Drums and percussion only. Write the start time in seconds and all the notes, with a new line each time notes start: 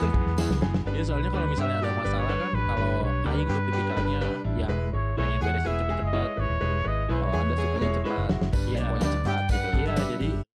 0.14 kick, ride, muted conga, high conga
0.27 snare
0.37 snare, tambourine, muted conga, high conga
0.51 snare
0.61 snare, high conga
0.74 snare
8.29 snare
8.41 snare
8.53 kick, closed hi-hat, tambourine, muted conga, low conga
8.76 closed hi-hat, muted conga, high conga
9.00 snare, closed hi-hat, tambourine, muted conga
9.12 high conga
9.24 closed hi-hat, muted conga, low conga
9.38 closed hi-hat
9.48 kick, closed hi-hat, tambourine, muted conga
9.74 kick, closed hi-hat, muted conga, high conga
9.86 snare, closed hi-hat
9.96 snare, closed hi-hat, tambourine, high conga
10.08 low conga
10.20 open hi-hat, muted conga, high conga